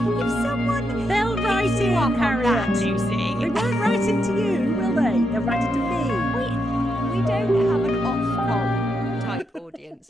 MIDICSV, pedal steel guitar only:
0, 0, Header, 1, 2, 480
1, 0, Start_track
1, 0, Tempo, 1183432
1, 1511, Time_signature, 4, 2, 24, 8
1, 3811, End_track
2, 0, Start_track
2, 0, Title_t, "Pedal steel guitar"
2, 0, Program_c, 0, 26
2, 0, Note_on_c, 0, 73, 97
2, 87, Note_on_c, 0, 77, 94
2, 92, Note_off_c, 0, 73, 0
2, 556, Note_off_c, 0, 77, 0
2, 557, Note_on_c, 0, 75, 94
2, 1027, Note_on_c, 0, 73, 85
2, 1049, Note_off_c, 0, 75, 0
2, 1373, Note_off_c, 0, 73, 0
2, 1510, Note_on_c, 0, 70, 101
2, 2237, Note_on_c, 0, 72, 81
2, 2251, Note_off_c, 0, 70, 0
2, 2471, Note_off_c, 0, 72, 0
2, 2472, Note_on_c, 0, 73, 83
2, 3196, Note_off_c, 0, 73, 0
2, 3198, Note_on_c, 0, 75, 89
2, 3439, Note_on_c, 0, 67, 94
2, 3445, Note_off_c, 0, 75, 0
2, 3811, Note_off_c, 0, 67, 0
2, 3811, End_track
0, 0, End_of_file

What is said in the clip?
If someone They'll write you in, up on that, Harriet. Lucy. They won't write into you, will they? They'll write into me. we we don't have an Ofcom type audience.